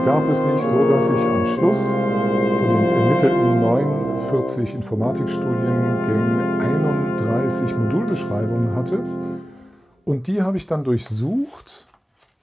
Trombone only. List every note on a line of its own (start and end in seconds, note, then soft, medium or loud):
0.00 0.15 F3 medium
0.14 0.63 D#3 medium
0.61 1.28 C#3 medium
1.56 2.04 C3 medium
2.07 2.62 A#2 medium
2.60 3.15 G#2 medium
3.15 3.75 C3 medium
3.74 4.34 A#2 medium
4.95 9.34 C3 soft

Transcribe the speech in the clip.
gab es nicht, so dass ich am Schluss von den ermittelten 49 Informatikstudiengängen 31 Modulbeschreibungen hatte. Und die habe ich dann durchsucht